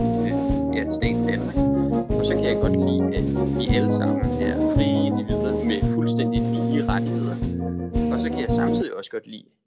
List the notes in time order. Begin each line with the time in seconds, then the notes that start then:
Already playing: A#1 A#3
0.14 F#3 A#3 D#4 F#4
0.31 F#3 A#3 C#4 D#4 F#4
0.49 D#2, concert bass drum, snare
0.67 F#3 A#3 D#4 F#4
0.84 F#3 A#3 D#4 F#4
1.01 A#1 A#3, concert bass drum, snare
1.21 F#3 A#3 D#4 F#4
1.37 F#3 A#3 B3 D#4 F#4
1.54 C#2 C#4, concert bass drum, snare
1.74 F3 C#4 F4 G#4
1.91 F3 A#3 C#4 F4 G#4, snare
2.09 G#1 G#3, concert bass drum, snare
2.26 F3 C#4 F4 G#4
2.45 F3 C#4 F4 G#4
2.63 F#2, concert bass drum, snare
2.80 A#3 C#4 F#4 A#4
2.98 A#3 C#4 F#4 A#4
3.16 C#2, concert bass drum, snare
3.33 A#3 C#4 F#4 A#4
3.52 A#3 C#4 F#4 A#4
3.67 G#2 B3, concert bass drum, snare, crash
3.87 G#3 B3 D#4 B4
4.03 G#3 B3 C#4 D#4 B4, snare
4.20 D#2 B3, concert bass drum, snare
4.40 G#3 B3 D#4 B4
4.56 G#3 B3 D#4 B4
4.75 G#2 C#4, concert bass drum, snare
4.93 G#3 B3 D#4 B4
5.10 G#3 B3 D#4 B4
5.28 D#2 G#3, concert bass drum, snare
5.47 G#3 B3 D#4 B4
5.64 G#3 A#3 B3 D#4 B4
5.81 A#2 A#3, concert bass drum, snare
6.00 F#3 A#3 D#4 D#5
6.17 F#3 A#3 D#4 D#5, snare
6.35 A#2, concert bass drum, snare
6.53 F#3 A#3 D#4 D#5
6.70 F#3 A#3 D#4 D#5
6.88 A#2, concert bass drum, snare
7.06 F3 A#3 F4 D5
7.23 F3 A#3 F4 D5
7.41 F2, concert bass drum, snare
7.58 F3 A#3 F4 D5
7.77 F3 A#3 F4 D5
7.93 D#2 A#3, concert bass drum, snare, crash
8.12 F#3 A#3 D#4 F#5
8.30 F#3 A#3 B3 D#4 F#5, snare
8.48 A#1 A#3, concert bass drum, snare
8.66 F#3 A#3 D#4 F#5